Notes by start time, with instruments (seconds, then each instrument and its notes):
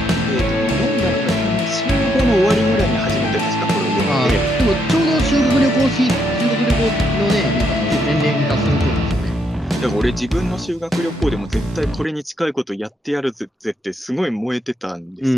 Already playing: overdriven electric guitar A2 E3 A3, tonewheel organ C#4 A4 E5, lead electric guitar C5
0.09 fingered electric bass E1, overdriven electric guitar A2 E3 A3, reed electric piano C#4 E4 A4 E5, snare, crash
0.38 overdriven electric guitar A2 E3 A3, fingered electric bass A2, lead electric guitar C#5, kick, crash
0.67 fingered electric bass C#2, overdriven electric guitar A2 E3 A3, reed electric piano E4 A4 C#5, lead electric guitar C#5, crash
0.72 reed electric piano E5
0.98 fingered electric bass E1, overdriven electric guitar A2 E3 A3, crash
1.28 fingered electric bass A1, overdriven electric guitar A2 E3 A3, reed electric piano E4 A4 C#5 E5, lead electric guitar E5, snare, crash
1.58 overdriven electric guitar A2 E3 A3, crash
1.87 fingered electric bass G1, overdriven electric guitar A2 E3 A3, reed electric piano E4, tonewheel organ A4 C#5 E5, lead electric guitar C#5, kick, crash
1.91 reed electric piano A4 C#5 G5
2.18 fingered electric bass A1, overdriven electric guitar A2 E3 A3, lead electric guitar C#5, kick, crash
2.48 fingered electric bass G1, overdriven electric guitar A2 E3 A3, reed electric piano E4 A4 C#5 G5, snare, crash
2.72 lead electric guitar C#5
2.77 fingered electric bass G1, overdriven electric guitar A2 E3 A3, lead electric guitar E5, kick, crash
3.07 fingered electric bass G1, overdriven electric guitar A2 E3 A3, reed electric piano E4 A4 C#5 E5, lead electric guitar E5, crash
3.24 lead electric guitar G5
3.37 overdriven electric guitar A2 E3 A3, lead electric guitar A5, crash
3.67 overdriven electric guitar A2 E3 A3, reed electric piano E4 A4 C#5 G5, snare, crash
3.98 fingered electric bass G2, overdriven electric guitar A2 E3 A3, lead electric guitar A4, crash
4.29 fingered electric bass D1, overdriven electric guitar D2 A2 D3, reed electric piano F4 A4 D5 E5, tonewheel organ F4 D5 E5, lead electric guitar D5, kick, crash
4.46 snare
4.60 fingered electric bass D1, overdriven electric guitar D2 A2 D3, kick, crash
4.75 lead electric guitar C5
4.89 fingered electric bass A1, overdriven electric guitar D2 A2 D3, reed electric piano F4 A4 D5 E5, snare, crash
5.19 fingered electric bass D2, overdriven electric guitar D2 A2 D3, lead electric guitar D5, kick, crash
5.49 fingered electric bass F1, overdriven electric guitar D2 A2 D3, reed electric piano F4 A4 D5 E5, crash
5.79 fingered electric bass A1, overdriven electric guitar D2 A2 D3, crash
6.09 fingered electric bass D1, overdriven electric guitar D2 A2 D3, reed electric piano F4 A4 D5 G5, lead electric guitar D5, snare, crash
6.40 overdriven electric guitar D2 A2 D3, crash
6.70 fingered electric bass C#2, overdriven electric guitar D2 A2 D3, reed electric piano F4 A4 D5 G5, tonewheel organ D5 E5, lead electric guitar E5, kick, crash
6.85 snare
6.99 fingered electric bass D1, overdriven electric guitar D2 A2 D3, kick, crash
7.29 fingered electric bass C#2, overdriven electric guitar D2 A2 D3, reed electric piano F4 A4 D5 E5, snare, crash
7.60 fingered electric bass C#2, overdriven electric guitar D2 A2 D3, kick, crash
7.89 fingered electric bass C#2, overdriven electric guitar D2 A2 D3, reed electric piano F4 A4 D5 E5, snare
8.19 overdriven electric guitar D2 A2 D3, high tom
8.50 fingered electric bass C#2, overdriven electric guitar D2 A2 D3, reed electric piano F4 A4 D5 E5, mid tom
8.66 mid tom
8.80 fingered electric bass A1, overdriven electric guitar D2 A2 D3, floor tom
8.96 floor tom
9.11 fingered electric bass A#1, kick, open hi-hat
9.55 fingered electric bass F1
9.71 fingered electric bass D2, snare, open hi-hat
10.01 fingered electric bass A#1, kick
10.31 fingered electric bass A#1, kick, open hi-hat
10.92 snare, open hi-hat
11.22 fingered electric bass A#1, kick
11.52 fingered electric bass A#1, kick, open hi-hat
11.83 kick
11.98 fingered electric bass A#1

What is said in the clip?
えっ、とね、読んだのが多分小5の終わりぐらいに初めて確かこれを読んで、でも、ちょうど修学旅行し、修学旅行のね、なんかそのそうそうそう年齢に達する頃ですよね。だから俺自分の修学旅行でも絶対これに近いことやってやるぜってすごい燃えてたんですよ。